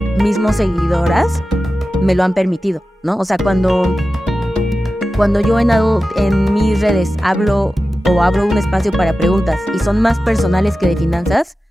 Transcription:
Already playing: fingered electric bass A#1, synth pluck G#3 C#4 F4 A#4, clean electric guitar C#5
0.19 clean electric guitar A#4, cajon slap
0.35 synth pluck G#3 C#4 F4 A#4, clean electric guitar A#4, cajon slap
0.48 fingered electric bass G#1, clean electric guitar G#4, cajon bass, cajon slap
0.77 fingered electric bass C#2, clean electric guitar G#4, cajon slap
0.94 clean electric guitar A#4, cajon slap
1.06 fingered electric bass D#2, synth pluck F#3 C#4 D#4 A#4, clean electric guitar A#4, cajon bass
1.35 cajon slap
1.51 fingered electric bass C#2, synth pluck F#3 C#4 D#4 A#4, cajon slap
1.64 cajon bass
1.81 cajon slap
1.93 fingered electric bass C#2, synth pluck F#3 C#4 D#4 A#4
2.09 cajon slap
2.37 clean electric guitar G#4
3.39 fingered electric bass A#1, synth pluck G#3 C#4 F4 A#4, clean electric guitar G#4, cajon bass, low conga
3.68 clean electric guitar A#4, cajon slap
3.84 fingered electric bass C#2, synth pluck G#3 C#4 F4 A#4, cajon slap
3.97 clean electric guitar C#5, cajon bass, low conga
4.14 cajon slap, high conga
4.26 fingered electric bass A#1, synth pluck G#3 C#4 F4 A#4, clean electric guitar A#4, low conga
4.42 cajon slap
4.56 fingered electric bass A#1, synth pluck G#3 C#4 F4 A#4, cajon bass
4.72 high conga
4.85 cajon slap
5.01 synth pluck G#3 C#4 F4 A#4, clean electric guitar C#5
5.14 fingered electric bass G#1, cajon bass, cajon slap
5.43 fingered electric bass C#2, synth pluck G#3 C#4 F4 A#4, clean electric guitar C#5, high conga, low conga
5.60 high conga
5.72 fingered electric bass D#2, synth pluck F#3 C#4 D#4 A#4, clean electric guitar A#4, cajon bass, low conga
6.01 clean electric guitar G#4, cajon slap
6.17 fingered electric bass C#2, synth pluck F#3 C#4 D#4 A#4, cajon slap
6.31 clean electric guitar A#4, cajon bass, low conga
6.47 cajon slap, high conga
6.59 fingered electric bass C#2, synth pluck F#3 C#4 D#4 A#4, low conga
6.75 cajon slap
6.89 fingered electric bass D#2, synth pluck F#3 C#4 D#4 A#4, cajon bass
7.05 high conga
7.18 cajon slap
7.34 synth pluck F#3 C#4 D#4 A#4, cajon slap
7.47 fingered electric bass C#2, cajon bass, cajon slap
7.76 fingered electric bass C#2, cajon slap, high conga, low conga
7.93 cajon slap, high conga
8.05 fingered electric bass A#1, synth pluck G#3 C#4 F4 A#4, clean electric guitar A#4, cajon bass, low conga
8.34 clean electric guitar G#4, cajon slap
8.50 fingered electric bass C#2, synth pluck G#3 C#4 F4 A#4, clean electric guitar A#4, cajon slap
8.63 cajon bass, low conga
8.80 cajon slap, high conga
8.92 fingered electric bass A#1, synth pluck G#3 C#4 F4 A#4, clean electric guitar C#5, low conga
9.08 cajon slap
9.22 fingered electric bass A#1, synth pluck G#3 C#4 F4 A#4, clean electric guitar C#5, cajon bass
9.38 high conga
9.51 clean electric guitar A#4, cajon slap
9.67 synth pluck G#3 C#4 F4 A#4, clean electric guitar A#4, cajon slap
9.80 fingered electric bass G#1, clean electric guitar G#4, cajon bass, cajon slap
10.09 fingered electric bass C#2, clean electric guitar A#4, high conga, low conga
10.26 clean electric guitar C#5, high conga
10.38 fingered electric bass D#2, synth pluck F#3 C#4 D#4 A#4, clean electric guitar D#5, cajon bass, low conga
10.67 cajon slap
10.83 fingered electric bass C#2, synth pluck F#3 C#4 D#4 A#4, cajon slap
10.96 cajon bass, low conga
11.13 cajon slap, high conga
11.25 fingered electric bass C#2, synth pluck F#3 C#4 D#4 A#4, low conga

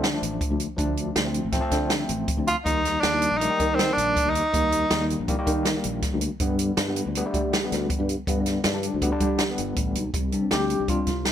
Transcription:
Already playing: fretless electric bass D3
0.04 snare, closed hi-hat
0.13 tine electric piano F3 A3 D4
0.22 fretless electric bass A1, closed hi-hat
0.41 kick, closed hi-hat
0.50 fretless electric bass D2
0.60 closed hi-hat
0.77 fretless electric bass D2, tine electric piano F3 A3 D4, kick, closed hi-hat
0.97 closed hi-hat
1.16 fretless electric bass D2, snare, closed hi-hat
1.25 tine electric piano F3 A3 C4
1.34 closed hi-hat
1.44 fretless electric bass A1
1.52 tine electric piano F3 A3 C4, kick, snare, closed hi-hat
1.61 tine electric piano F3 A3 C4
1.71 fretless electric bass D3, kick, snare, closed hi-hat
1.90 snare, closed hi-hat
1.98 tine electric piano F3 A3 C4
2.09 fretless electric bass A1, closed hi-hat
2.28 kick, closed hi-hat
2.37 fretless electric bass D2
2.47 tenor saxophone F4, closed hi-hat
2.65 fretless electric bass D#2, tine electric piano D#3 G3 A#3, tenor saxophone D#4, kick, closed hi-hat
2.85 snare, closed hi-hat
3.01 fretless electric bass D#2, tenor saxophone D4, snare, closed hi-hat
3.14 tine electric piano D#3 G3 A#3
3.22 closed hi-hat
3.31 fretless electric bass A#1
3.38 tine electric piano D#3 A3, tenor saxophone D#4, closed hi-hat
3.42 tine electric piano G3
3.50 tine electric piano D#3 G3 A#3
3.60 fretless electric bass D#3, kick, closed hi-hat
3.75 tenor saxophone C4, snare, closed hi-hat
3.88 tine electric piano D#3 G3 A#3
3.93 tenor saxophone D4
3.97 fretless electric bass A#1, closed hi-hat
4.16 kick, closed hi-hat
4.25 fretless electric bass D#2
4.30 tenor saxophone D#4
4.35 closed hi-hat
4.53 fretless electric bass D#2, tine electric piano D#3 G3 A#3, kick, closed hi-hat
4.72 closed hi-hat
4.91 fretless electric bass D#2, snare, closed hi-hat
5.01 tine electric piano D#3 G3 A#3
5.10 closed hi-hat
5.20 fretless electric bass A#1
5.28 tine electric piano D#3 G3 A#3, kick, closed hi-hat
5.39 tine electric piano D#3 G3 A#3
5.46 fretless electric bass D#3, kick, closed hi-hat
5.65 snare, closed hi-hat
5.76 tine electric piano D#3 G3 A#3
5.84 fretless electric bass A#1, closed hi-hat
6.02 kick, snare, closed hi-hat
6.13 fretless electric bass D2
6.21 closed hi-hat
6.40 fretless electric bass G2, tine electric piano D3 G3 B3, kick, closed hi-hat
6.59 closed hi-hat
6.77 fretless electric bass G2, snare, closed hi-hat
6.88 tine electric piano D3 G3 B3
6.96 closed hi-hat
7.06 fretless electric bass D2
7.15 tine electric piano D3 G3 B3, closed hi-hat
7.25 tine electric piano D3 G3 A3
7.34 fretless electric bass G3, kick, closed hi-hat
7.53 snare, closed hi-hat
7.63 tine electric piano D3 G3 B3
7.72 fretless electric bass D2, snare, closed hi-hat
7.90 kick, closed hi-hat
7.99 fretless electric bass G2
8.09 closed hi-hat
8.27 fretless electric bass G2, tine electric piano D3 G3 B3, kick, closed hi-hat
8.46 snare, closed hi-hat
8.64 fretless electric bass G2, snare, closed hi-hat
8.73 tine electric piano D3 G3 D4
8.83 closed hi-hat
8.94 fretless electric bass D2
9.02 tine electric piano D3 G3 B3, kick, closed hi-hat
9.12 tine electric piano D3 G3 D4
9.20 fretless electric bass G3, kick, closed hi-hat
9.38 snare, closed hi-hat
9.49 tine electric piano D3 G3 B3
9.58 fretless electric bass G1, closed hi-hat
9.76 fretless electric bass A1, kick, closed hi-hat
9.95 fretless electric bass B1, closed hi-hat
10.14 fretless electric bass C2, kick, closed hi-hat
10.32 tine electric piano G3 C4 D4, closed hi-hat
10.51 fretless electric bass D2, tine electric piano G4, snare, closed hi-hat
10.70 closed hi-hat
10.80 fretless electric bass C2
10.88 tine electric piano G3 C4 D4 F4, kick, closed hi-hat
11.07 fretless electric bass C2, kick, snare, closed hi-hat
11.25 snare, closed hi-hat

